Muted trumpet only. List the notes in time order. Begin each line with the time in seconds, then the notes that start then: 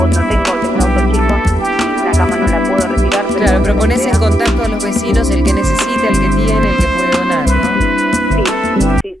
0.11 E4
0.78 G4
1.11 A4
1.61 G4
2.12 E4
5.47 C5
6.46 C5
7.47 B4
8.47 A4
8.80 G4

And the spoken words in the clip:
no tengo tengo un auto chico y una cama no la puedo retirar, pero Claro, pero pones en contacto a los vecinos, el que necesita, el que tiene, el que puede donar, ¿no? Sí, sí,